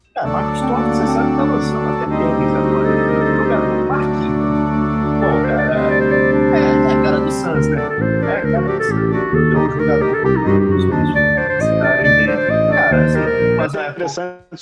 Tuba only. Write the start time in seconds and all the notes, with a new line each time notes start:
0.25 D2
2.07 D2
3.90 D2
5.72 D2
7.54 D2
7.98 A1
8.43 D2
8.88 A1
9.32 D#2
9.79 D2
10.23 C2
10.47 G2
10.69 F#2
10.91 D#2
11.13 D2
11.58 A1
12.02 D2
12.47 A1
12.91 D#2
13.38 A#1